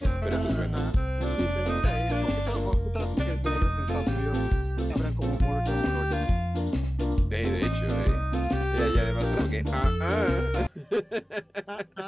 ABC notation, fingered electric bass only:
X:1
M:4/4
L:1/8
Q:"Swing" 1/4=135
K:Bb
V:1 name="Fingered electric bass" clef=bass
F,,,2 A,,,2 C,,2 F,,,2 | B,,,2 G,,,2 F,,,2 C,,2 | F,,,2 A,,,2 C,,2 B,,,2 | B,,,2 D,,2 F,,2 C,,2 |
F,,,2 A,,,2 C,,2 C,,2 | B,,,2 D,,2 F,,2 C,,2 |]